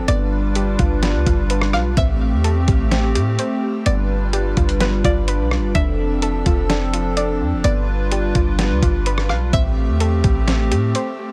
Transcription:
0.08 0.76 G1 loud
0.08 1.95 G3 medium
0.08 1.01 B3 loud
0.08 1.95 D4 medium
0.08 1.95 F4 medium
0.08 1.95 B4 medium
0.08 0.53 D5 loud
0.08 closed hi-hat medium
0.55 1.97 G4 medium
0.55 closed hi-hat medium
0.79 1.16 G1 loud
0.79 1.25 F4 medium
0.79 kick medium
0.79 closed hi-hat medium
1.03 1.97 B3 medium
1.03 snare loud
1.03 closed hi-hat medium
1.15 1.26 D2 loud
1.26 1.75 G1 loud
1.26 1.97 F4 medium
1.26 kick medium
1.26 closed hi-hat medium
1.50 1.97 B4 medium
1.50 closed hi-hat medium
1.62 cross-stick loud
1.73 1.96 B1 medium
1.73 1.96 F5 medium
1.73 cross-stick medium
1.97 2.34 A1 loud
1.97 3.84 A3 medium
1.97 2.91 C4 loud
1.97 3.84 C4 medium
1.97 3.84 G4 medium
1.97 2.42 E5 loud
1.97 kick loud
1.97 closed hi-hat medium
2.32 2.66 E2 loud
2.44 3.86 A4 medium
2.44 closed hi-hat medium
2.68 3.17 A1 loud
2.68 3.14 G4 medium
2.68 kick medium
2.68 closed hi-hat medium
2.91 3.86 C4 medium
2.91 snare loud
2.91 closed hi-hat medium
3.15 3.38 A2 loud
3.15 3.86 G4 medium
3.15 closed hi-hat medium
3.39 3.86 C5 medium
3.39 closed hi-hat medium
3.86 4.54 G1 loud
3.86 5.73 G3 medium
3.86 4.79 B3 medium
3.86 9.49 D4 medium
3.86 5.73 F4 medium
3.86 5.73 B4 medium
3.86 4.31 D5 loud
3.86 closed hi-hat medium
4.33 5.75 G4 medium
4.33 closed hi-hat medium
4.57 5.02 G1 loud
4.57 5.03 F4 medium
4.57 kick medium
4.57 closed hi-hat medium
4.69 closed hi-hat medium
4.80 5.75 B3 medium
4.80 5.03 B4 medium
4.80 snare loud
4.80 closed hi-hat medium
5.04 5.41 G1 loud
5.04 5.75 F4 medium
5.04 5.27 D5 medium
5.04 kick medium
5.04 closed hi-hat medium
5.28 5.75 B4 medium
5.28 closed hi-hat medium
5.40 5.59 B1 loud
5.51 cross-stick medium
5.58 5.74 G1 loud
5.75 6.43 F1 loud
5.75 7.62 F3 medium
5.75 7.62 C4 medium
5.75 6.69 D4 medium
5.75 7.62 A4 medium
5.75 6.19 E5 loud
5.75 kick loud
5.75 closed hi-hat medium
6.22 7.64 A4 medium
6.22 closed hi-hat medium
6.46 7.42 F1 loud
6.46 6.92 F4 medium
6.46 kick loud
6.46 closed hi-hat medium
6.70 7.64 D4 medium
6.70 snare loud
6.70 closed hi-hat medium
6.93 7.64 F4 medium
6.93 closed hi-hat medium
7.17 7.64 D5 loud
7.17 closed hi-hat medium
7.41 7.54 F2 loud
7.52 7.64 F1 loud
7.64 8.32 G1 loud
7.64 9.51 G3 medium
7.64 8.57 B3 loud
7.64 9.51 F4 medium
7.64 9.51 B4 medium
7.64 8.09 D5 loud
7.64 closed hi-hat medium
8.12 9.53 G4 medium
8.12 closed hi-hat medium
8.35 8.72 G1 loud
8.35 8.81 F4 medium
8.35 kick medium
8.35 closed hi-hat medium
8.59 9.53 B3 medium
8.59 snare loud
8.59 closed hi-hat medium
8.71 8.82 D2 loud
8.82 9.31 G1 loud
8.82 9.53 F4 medium
8.82 kick medium
8.82 closed hi-hat medium
9.06 9.53 B4 medium
9.06 closed hi-hat medium
9.18 cross-stick loud
9.29 9.52 B1 loud
9.29 9.52 F5 medium
9.29 cross-stick medium
9.53 9.90 A1 loud
9.53 11.33 A3 medium
9.53 11.33 C4 medium
9.53 10.46 C4 loud
9.53 11.33 G4 medium
9.53 9.98 E5 loud
9.53 kick loud
9.53 closed hi-hat medium
9.89 10.22 E2 loud
10.00 11.33 A4 medium
10.00 closed hi-hat medium
10.24 10.73 A1 loud
10.24 10.70 G4 medium
10.24 kick medium
10.24 closed hi-hat medium
10.48 11.33 C4 medium
10.48 snare loud
10.48 closed hi-hat medium
10.71 10.94 A2 loud
10.71 11.33 G4 medium
10.71 closed hi-hat medium
10.95 11.33 C5 medium
10.95 closed hi-hat medium

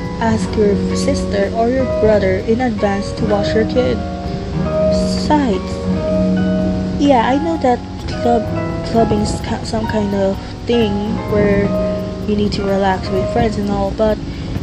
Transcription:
0.00 0.42 F2 medium
0.00 0.43 G#3 soft
0.00 0.45 B3 soft
0.00 0.41 C#4 soft
0.00 0.48 G#4 soft
0.00 0.48 B4 medium
0.00 0.89 C#5 medium
0.00 0.48 F5 medium
0.34 3.26 F#2 soft
0.34 3.19 F#3 soft
0.39 3.22 A#3 soft
0.39 3.31 C#4 soft
0.46 4.37 F#4 medium
0.46 0.91 A#4 medium
0.91 2.77 A#4 medium
0.91 2.77 C#5 medium
1.79 3.33 B4 medium
1.79 3.29 D#5 medium
2.78 4.65 A#4 medium
2.78 3.32 C#5 medium
3.17 4.52 D#2 medium
3.17 4.54 F#3 soft
3.23 4.58 A#3 soft
3.23 4.61 D#4 soft
3.29 4.64 D#5 medium
3.29 6.35 F#5 medium
3.76 5.51 C#5 medium
3.76 5.27 F5 medium
4.53 5.92 D#2 medium
4.53 5.86 F#3 soft
4.59 5.88 A#3 soft
4.59 5.91 D#4 soft
4.65 5.52 A#4 medium
4.65 5.94 D#5 medium
5.53 5.96 A#4 medium
5.53 5.98 C#5 medium
5.84 8.53 F#2 medium
5.84 8.55 F#3 soft
5.90 8.56 A#3 soft
5.90 8.58 D#4 soft
5.96 8.60 A#4 medium
5.96 6.36 D#5 medium
6.36 8.11 D#5 medium
6.36 8.10 F#5 medium
7.24 8.59 F5 medium
7.24 8.72 G#5 medium
8.11 8.59 D#5 medium
8.11 8.58 F#5 medium
8.44 11.16 G#1 medium
8.44 11.18 E3 soft
8.50 11.19 B3 soft
8.50 11.21 E4 soft
8.56 11.23 B4 medium
8.56 8.98 E5 medium
8.98 10.72 E5 medium
8.98 10.71 G#5 medium
9.83 13.68 F#5 medium
9.83 11.37 A#5 medium
10.72 11.22 E5 medium
10.72 11.22 G#5 medium
11.05 13.68 A1 medium
11.05 13.68 F#3 soft
11.11 13.68 C4 soft
11.11 13.68 D#4 soft
11.17 13.68 A4 soft
11.17 11.64 C5 medium
11.64 13.05 C5 medium
11.64 13.04 D#5 medium
12.58 13.68 D5 medium
12.58 13.39 F5 medium
13.06 13.68 C5 medium
13.06 13.68 D#5 medium

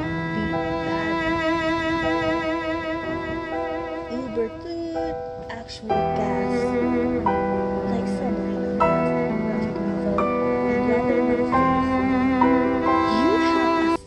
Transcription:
0.03 0.52 E2 soft
0.03 4.47 E4 medium
0.52 1.99 B4 soft
0.52 1.99 E5 soft
0.52 1.99 G5 soft
2.02 2.99 B4 soft
2.02 2.99 E5 soft
2.02 2.99 G5 soft
3.03 3.50 B2 soft
3.52 4.91 B4 soft
3.52 4.91 E5 soft
3.52 4.91 G5 soft
4.94 5.87 B4 soft
4.94 5.87 E5 soft
4.94 5.87 G5 soft
5.90 8.77 E1 soft
5.90 8.78 E2 soft
5.90 7.28 B3 medium
5.90 7.22 G4 soft
5.90 7.22 E5 soft
5.90 7.26 G5 medium
6.14 6.50 B2 soft
6.37 6.72 G3 soft
6.59 6.95 B3 soft
6.81 7.18 E4 soft
7.04 7.41 B3 soft
7.26 8.82 G3 medium
7.26 7.66 G3 soft
7.26 8.78 B4 soft
7.26 8.78 G5 soft
7.26 8.80 B5 medium
7.51 7.92 B2 soft
7.76 8.19 G3 soft
8.01 8.45 B3 soft
8.29 8.71 E4 soft
8.57 8.97 B3 soft
8.80 11.50 E2 soft
8.80 9.31 B3 medium
8.80 10.16 E5 medium
8.80 10.16 B5 medium
8.80 10.19 E6 medium
9.06 9.43 B2 soft
9.29 9.66 G3 soft
9.29 9.75 A3 soft
9.53 9.89 B3 soft
9.75 10.22 G3 soft
9.75 10.11 E4 soft
9.97 10.33 B3 soft
10.18 10.55 G3 soft
10.18 11.53 B3 medium
10.18 11.50 D5 medium
10.18 11.53 D6 medium
10.42 10.77 B2 soft
10.63 10.99 G3 soft
10.86 11.22 B3 soft
11.09 11.45 E4 soft
11.32 11.54 B3 soft
11.52 13.96 E1 soft
11.52 13.96 E2 soft
11.52 12.86 C4 medium
11.52 12.39 C5 medium
11.52 12.39 G5 medium
11.52 12.43 C6 medium
11.77 12.12 E3 soft
11.99 12.34 G3 soft
12.21 12.57 C4 soft
12.41 12.79 E4 soft
12.41 12.84 B4 medium
12.41 12.87 B5 medium
12.65 13.01 G4 soft
12.86 13.96 E4 medium
12.86 13.24 E4 soft
12.86 13.96 C5 soft
12.86 13.96 G5 medium
12.86 13.96 C6 medium
13.10 13.47 C4 soft
13.33 13.69 E4 soft
13.55 13.91 G4 soft
13.77 13.96 E4 soft

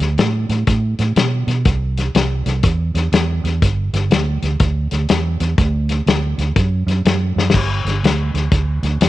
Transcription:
0.00 0.15 D2 medium
0.00 snare soft
0.00 closed hi-hat medium
0.18 0.45 A2 medium
0.18 snare loud
0.18 closed hi-hat medium
0.49 0.64 A2 medium
0.49 snare soft
0.49 closed hi-hat medium
0.67 0.94 A2 loud
0.67 kick loud
0.67 snare soft
0.67 closed hi-hat medium
0.99 1.14 A2 medium
0.99 snare soft
0.99 closed hi-hat medium
1.16 1.43 B2 medium
1.16 snare loud
1.16 closed hi-hat medium
1.47 1.63 B2 medium
1.47 snare soft
1.47 closed hi-hat medium
1.65 2.07 C2 loud
1.65 kick loud
1.65 snare soft
1.65 closed hi-hat medium
1.97 snare soft
1.97 closed hi-hat medium
2.15 2.41 C2 medium
2.15 snare medium
2.15 closed hi-hat medium
2.46 2.61 C2 medium
2.46 snare soft
2.46 closed hi-hat medium
2.63 2.90 E2 medium
2.63 kick loud
2.63 snare soft
2.63 closed hi-hat medium
2.94 3.10 E2 medium
2.94 snare soft
2.94 closed hi-hat medium
3.12 3.39 E2 loud
3.12 snare loud
3.12 closed hi-hat medium
3.44 3.59 E2 loud
3.44 snare soft
3.44 closed hi-hat medium
3.62 3.89 G1 medium
3.62 kick loud
3.62 snare soft
3.62 closed hi-hat medium
3.93 4.09 G1 loud
3.93 snare soft
3.93 closed hi-hat medium
4.10 4.37 D2 medium
4.10 snare loud
4.10 closed hi-hat medium
4.42 4.58 D2 medium
4.42 snare soft
4.42 closed hi-hat medium
4.60 4.87 D2 loud
4.60 kick loud
4.60 snare soft
4.60 closed hi-hat loud
4.91 5.07 D2 medium
4.91 snare soft
4.91 closed hi-hat medium
5.09 5.36 E2 medium
5.09 snare loud
5.09 closed hi-hat loud
5.40 5.56 E2 medium
5.40 snare soft
5.40 closed hi-hat medium
5.58 6.00 D2 loud
5.58 kick loud
5.58 snare soft
5.58 closed hi-hat medium
5.89 snare soft
5.89 closed hi-hat medium
6.06 6.33 D2 medium
6.06 snare loud
6.06 closed hi-hat medium
6.38 6.53 D2 medium
6.38 snare soft
6.38 closed hi-hat medium
6.56 6.82 F#2 loud
6.56 kick loud
6.56 snare soft
6.56 closed hi-hat medium
6.87 7.02 F#2 loud
6.87 snare soft
6.87 closed hi-hat medium
7.05 7.31 F#2 medium
7.05 snare loud
7.05 closed hi-hat medium
7.36 7.51 F#2 medium
7.36 snare medium
7.50 snare loud
7.54 7.80 G1 loud
7.54 kick loud
7.54 snare soft
7.54 crash loud
7.85 8.00 G1 medium
7.85 snare soft
7.85 closed hi-hat medium
8.03 8.29 D2 medium
8.03 snare loud
8.03 closed hi-hat medium
8.34 8.49 D2 medium
8.34 snare soft
8.34 closed hi-hat medium
8.52 8.78 D2 medium
8.52 kick loud
8.52 snare soft
8.52 closed hi-hat medium
8.83 8.98 D2 medium
8.83 snare soft
8.83 closed hi-hat medium
9.01 snare loud
9.01 closed hi-hat medium

